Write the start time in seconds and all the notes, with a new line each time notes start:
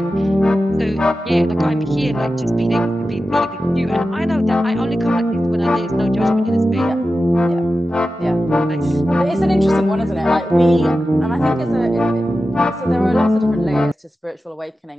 Already playing: F3
0.11 D#2 G3
0.40 G3 A#3 D#4
0.69 D#2
0.97 G3 A#3 D#4
1.27 F2 F3
1.55 D#3 F3 A3 C4
1.84 C2 D3
2.12 C3 F3 A3 C4
2.42 A#1 A#2
2.71 F3 A#3 D4
3.00 G1
3.30 F3 A#3 D4
3.59 F1 F3
3.89 F3 G3 A3 C4
4.17 F2 A3
4.48 F3 A3 C4
4.75 A#1 A#3
5.05 F3 A#3 D4
5.32 F2 F3
5.63 F3 A#3 D4
5.89 C2 G3
6.17 D#3 G3 A3 C4
6.46 G2 A#3
6.75 D#3 G3 C4
7.04 F2 F3
7.33 F3 A#3 C4
7.62 F2
7.91 F3 A3 C4
8.19 A#1 F3
8.47 D#3 F3 A#3 D4
8.75 D3
8.79 F2
9.05 F3 A#3 D4
9.33 G3
9.37 D#2
9.66 G3 A#3 D#4
9.94 D#2
10.23 G3 A#3 D#4
10.51 F2 F3
10.79 D#3 F3 A#3 C4
11.06 D#3
11.11 F2
11.37 D3 F3 A3 C4
11.52 C3
11.65 A#1 A#2
11.96 F3 A#3 D4
12.27 C2
12.55 F3 A#3 D4
12.84 F2 F3
12.99 G3
13.11 F3 A3 C4
13.40 D2 A3
13.54 F3
13.68 D3
13.72 F3 A3 C4